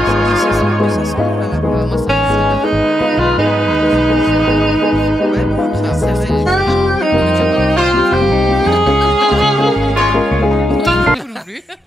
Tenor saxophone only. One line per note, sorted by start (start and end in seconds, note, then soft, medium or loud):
0.00 0.97 F4 medium
2.09 2.66 C#4 medium
2.64 3.21 D#4 medium
3.19 3.38 F4 medium
3.38 6.09 D#4 medium
6.47 7.03 G4 loud
7.02 7.79 D#4 medium
7.77 8.15 F4 medium
8.13 8.69 G4 loud
8.68 10.32 G#4 loud
10.87 11.14 F4 medium